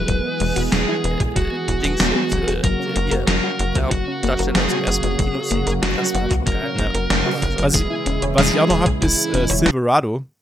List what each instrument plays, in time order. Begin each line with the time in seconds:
Already playing: analog synth pad E3 G#3 B3, lead electric guitar B4
0.08 analog synth bass E1, synth arpeggio sound F#3, analog synth pad G#4, kick, closed hi-hat
0.25 synth arpeggio sound B3
0.40 analog synth bass E1, synth arpeggio sound G#3, closed hi-hat
0.56 analog synth bass E1, synth arpeggio sound F#4, closed hi-hat
0.72 analog synth bass E1, synth arpeggio sound F#3, lead electric guitar G#4, snare, closed hi-hat
0.88 synth arpeggio sound E4
1.04 analog synth bass E1, synth arpeggio sound B4, closed hi-hat
1.20 analog synth bass B1, synth arpeggio sound F#3, kick, closed hi-hat
1.36 analog synth bass E1, synth arpeggio sound F#3, lead electric guitar F#4, kick, closed hi-hat
1.52 synth arpeggio sound B3
1.68 analog synth bass E1, synth arpeggio sound E4, kick, closed hi-hat
1.84 analog synth bass E1, synth arpeggio sound F#3, closed hi-hat
2.00 analog synth bass E1, synth arpeggio sound B3, snare, closed hi-hat
2.16 synth arpeggio sound B3
2.32 analog synth bass E1, synth arpeggio sound F#3, kick, closed hi-hat
2.48 analog synth bass E1, synth arpeggio sound G#4, closed hi-hat
2.64 analog synth bass F#1, analog synth pad C#3 F#3 A#3 F#4, synth arpeggio sound F#3, lead electric guitar A#4, kick, closed hi-hat
2.80 synth arpeggio sound C#4
2.96 analog synth bass F#1, synth arpeggio sound A#3, closed hi-hat
3.11 analog synth bass F#1, synth arpeggio sound A#4, closed hi-hat
3.27 analog synth bass F#1, synth arpeggio sound F#3, lead electric guitar A#4, snare, closed hi-hat
3.44 synth arpeggio sound F#4
3.59 analog synth bass F#1, synth arpeggio sound F#5, closed hi-hat
3.75 analog synth bass C#2, synth arpeggio sound F#3, kick, closed hi-hat
3.91 analog synth bass F#1, synth arpeggio sound F#3, lead electric guitar F#4, kick, closed hi-hat
4.08 synth arpeggio sound C#4
4.23 analog synth bass F#1, synth arpeggio sound A#3, closed hi-hat
4.39 analog synth bass F#1, synth arpeggio sound A#4, closed hi-hat
4.55 analog synth bass F#1, synth arpeggio sound F#3, lead electric guitar G#4, snare, closed hi-hat
4.71 synth arpeggio sound F#4
4.87 analog synth bass F#1, synth arpeggio sound F#5, closed hi-hat
5.03 analog synth bass F#1, synth arpeggio sound F#3, closed hi-hat
5.19 analog synth bass F#1, synth arpeggio sound F#3, kick, closed hi-hat
5.35 synth arpeggio sound C#4
5.51 analog synth bass F#1, synth arpeggio sound A#3, closed hi-hat
5.67 analog synth bass F#1, synth arpeggio sound A#4, closed hi-hat
5.82 analog synth bass F#1, synth arpeggio sound F#3, lead electric guitar F#4, snare, closed hi-hat
5.99 synth arpeggio sound F#4
6.14 analog synth bass F#1, synth arpeggio sound F#5, closed hi-hat
6.31 analog synth bass C#2, synth arpeggio sound F#3, kick, closed hi-hat
6.46 analog synth bass F#1, synth arpeggio sound F#3, lead electric guitar A#4, kick, closed hi-hat
6.63 synth arpeggio sound C#4
6.78 analog synth bass F#1, synth arpeggio sound A#3, kick, closed hi-hat
6.94 analog synth bass F#1, synth arpeggio sound A#4, closed hi-hat
7.10 analog synth bass F#1, synth arpeggio sound F#3, snare, closed hi-hat
7.26 synth arpeggio sound F#4
7.42 analog synth bass F#1, synth arpeggio sound F#5, kick, closed hi-hat
7.58 analog synth bass F#1, synth arpeggio sound F#3, closed hi-hat
7.74 analog synth bass E1, analog synth pad E3 G#3 E4, synth arpeggio sound G#3, lead electric guitar G#4, kick, closed hi-hat
7.90 synth arpeggio sound E4
8.06 analog synth bass E1, synth arpeggio sound C#4, closed hi-hat
8.22 analog synth bass E1, synth arpeggio sound C#5, closed hi-hat
8.38 analog synth bass E1, synth arpeggio sound G#3, lead electric guitar G#4, snare, closed hi-hat
8.54 synth arpeggio sound G#4
8.70 analog synth bass E1, synth arpeggio sound G#5, closed hi-hat
8.86 analog synth bass B1, synth arpeggio sound G#3, kick, closed hi-hat
9.02 analog synth bass E1, synth arpeggio sound G#3, lead electric guitar E4, kick, closed hi-hat
9.18 synth arpeggio sound E4
9.34 analog synth bass E1, synth arpeggio sound C#4, closed hi-hat
9.50 analog synth bass E1, synth arpeggio sound C#5, closed hi-hat
9.66 analog synth bass E1, synth arpeggio sound G#3, lead electric guitar F#4, snare, closed hi-hat